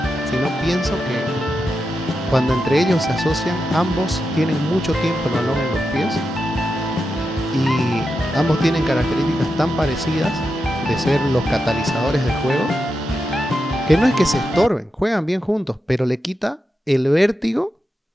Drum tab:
HH |o---o---o-------|o---o---o---o---|o---o---o---o---|o---o---o---o---|
SD |----o-------o---|----oo------o---|----o-------o---|----o-------o---|
T1 |-------------o--|----------------|----------------|----------------|
T2 |--------------o-|----------------|----------------|----------------|
FT |---------------o|----------------|----------------|----------------|
BD |o-----o-o-------|o-----o-o-------|o-----o-o-------|o-----o-o-------|

HH |o---o---o---o---|o---o---o---o---|o---o---o---o---|o---o---o---o---|
SD |----o-------o---|----oo------o---|----o-------o---|----o-------o---|
T1 |----------------|----------------|----------------|----------------|
T2 |----------------|----------------|----------------|----------------|
FT |----------------|----------------|----------------|----------------|
BD |o-----o-o-------|o-----o-o-------|o-----o-o-------|o-----o-o-------|

HH |o---o---o---o---|
SD |----o-------o-o-|
T1 |----------------|
T2 |----------------|
FT |---------------o|
BD |o-----o-o-------|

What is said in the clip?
Sino pienso que cuando entre ellos se asocian, ambos tienen mucho tiempo el balón en los pies y ambos tienen características tan parecidas de ser los catalizadores de juego, que no es que se estorben, juegan bien juntos, pero le quita el vértigo